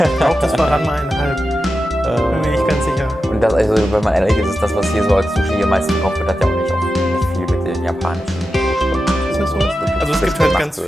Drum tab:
CC |x---------------|----------------|----------------|----------------|
HH |x-xxx-xxx-xxx-xx|x-xxx-xxx-xxx-xx|x-xxx-xxx-xxx-xx|x-xxx-xxx-xxx-ox|
CP |----------------|----------------|----------------|----------------|
SD |----o-------o---|----o-------o---|----o-------o---|----o-------oooo|
BD |o-----o-o-------|o-----o-o-----o-|o-----o-o-------|o-----o-o-------|

CC |x---------------|
HH |x-xxx-xxx-xxx-ox|
CP |----x-------x---|
SD |----o-------o---|
BD |o-------o-o---o-|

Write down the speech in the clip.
Ich glaube, das war Ranma einhalb. Bin mir nicht ganz sicher. Und das, also, wenn man ehrlich ist, ist das, was hier so als Sushi hier meist verkauft wird, hat ja auch nicht, oft, nicht viel mit den japanischen Ursprüngen zu tun. Ist das wo so? das wirklich Also es gibt halt ganz wird.